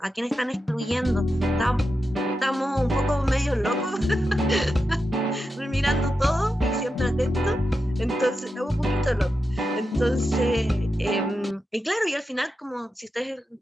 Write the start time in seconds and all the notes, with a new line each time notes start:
0.31 snare
0.54 high tom
0.68 mid tom
0.91 floor tom
1.02 E1 G3 B3 D4, closed hi-hat
1.08 F#4
1.28 closed hi-hat
1.41 G3 D4 F#4 B4, closed hi-hat
1.66 G1
1.79 B1, kick, cross-stick, closed hi-hat
2.03 closed hi-hat
2.15 G3 D4 F#4 B4, closed hi-hat
2.39 closed hi-hat
2.53 closed hi-hat
2.77 A1, closed hi-hat
2.90 G1 G3 D4 F#4 B4, closed hi-hat
3.28 B1, kick, cross-stick, closed hi-hat
3.50 closed hi-hat
3.63 G3 B3 D4 F#4 B4, open hi-hat
3.87 closed hi-hat
3.98 C#3 A3, closed hi-hat
4.02 D2 E4 F4
4.11 F#4
4.24 closed hi-hat
4.38 A3 C#4 F#4 A4, closed hi-hat
4.62 D2
4.75 A1, kick, cross-stick, closed hi-hat
4.99 closed hi-hat
5.12 A3 C#4 F#4 A4, closed hi-hat
5.50 closed hi-hat
5.73 G1, closed hi-hat
5.86 F#1 A3 C#4 F#4 A4 A5, closed hi-hat
6.24 A1 F#5, kick, cross-stick, closed hi-hat
6.46 closed hi-hat
6.61 A3 C#4 F#4 A4 D5, kick, open hi-hat
6.84 closed hi-hat
6.95 E1 F#3 B3, closed hi-hat
6.99 G3 D4 F#4
7.21 closed hi-hat
7.35 G3 D4 F#4 B4, closed hi-hat
7.59 G1
7.72 B1, kick, cross-stick, closed hi-hat
7.96 closed hi-hat
8.09 G3 D4 F#4 B4, closed hi-hat
8.46 closed hi-hat
8.70 A1, closed hi-hat
8.83 G1 G3 D4 F#4 B4, closed hi-hat
9.21 B1, kick, cross-stick, closed hi-hat
9.43 closed hi-hat
9.58 G3 D4 F#4 B4, open hi-hat
9.92 A3 C#4 E4, closed hi-hat
9.96 D2 F#4
10.18 closed hi-hat
10.32 A3 C#4 F#4 A4, closed hi-hat
10.56 D2, closed hi-hat
10.69 A1, kick, cross-stick, closed hi-hat
10.93 closed hi-hat
11.06 A3 C#4 F#4 A4, closed hi-hat
11.30 closed hi-hat
11.44 cross-stick, closed hi-hat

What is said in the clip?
¿A quién están excluyendo? Estamos un poco medio locos mirando todo y siempre atento, entonces, hago un poquito loco. Entonces, em, y claro, y al final, como si ustedes